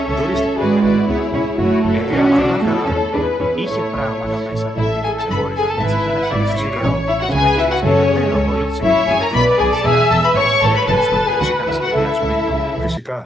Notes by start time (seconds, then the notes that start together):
Already playing: C#4
0.08 C#2 A4 C#5 E5
0.33 C#2 A4 C#5 E5
0.57 G#1 G#3 F#4 G#4 B4 D5
0.82 G#1 E4 F#4 B4 D5
1.08 C#2 B3 E4 G#4 C#5
1.33 C#2 C#4 E4 G#4 C#5
1.58 F#1 A3 E4 F#4 C#5
1.84 F#1 E4 F#4 A4 C#5
2.10 B1 C#4 D4 F#4 D5
2.36 B1 D4 F#4 D5
2.61 E2 A3 E4 A4 C#5
2.87 E2 C#4 E4 A4 C#5
3.14 E2 D4 E4 G#4 B4
3.40 E2 C#4 E4 G#4 B4
3.55 B3
3.67 A1 A3 E4 A4 C#5
3.96 A1 E4 A4 C#5
4.23 A1 E4 A4 C#5
4.51 A1 E4 A4 C#5
4.77 A1 A2 E4 A4 E5
5.04 G#4 G#5
5.17 A4 A5
5.29 F#1 F#2 B4 B5
5.56 G#4 G#5
5.70 A4 A5
5.81 G#1 G#2 E4 B4 E5
6.23 F#5
6.32 G#1 G#2 D5 E5
6.40 D5
6.49 E5
6.57 C#5
6.83 A1 A2 C#4 C#5
7.08 E4 E5
7.21 F#4 F#5
7.32 C#2 C#3 G#4 B4 G#5
7.58 E4 E5
7.71 F#4 F#5
7.83 F#1 F#2 C#4 A4 C#5
8.09 G#4
8.32 C#2 A4
8.83 F#1 F#2 E4 C#5 E5
9.09 F#1 F#2 G#4 G#5
9.22 A#4 A#5
9.34 B1 B2 B4 D5 B5
9.58 B1 B2 G#4 G#5
9.72 A4 A5
9.83 E1 E2 G#4 E5 G#5
10.10 E1 E2 A4 A5
10.24 B4 B5
10.36 A1 A2 C#5 C#6
10.62 A1 A2 A4 A5
10.75 B4 B5
10.88 F#1 F#2 A4 B4 A5
10.95 G#5
11.03 A5
11.14 F#1 F#2
11.27 G#4 G#5
11.40 D2 D3 F#4 F#5
11.67 D2 D3 E4 E5
11.82 F#4 F#5
11.94 C#2 C#3 E4 A4 E5
12.22 C#2 C#3
12.49 C#2 C#3
12.76 C#2 E3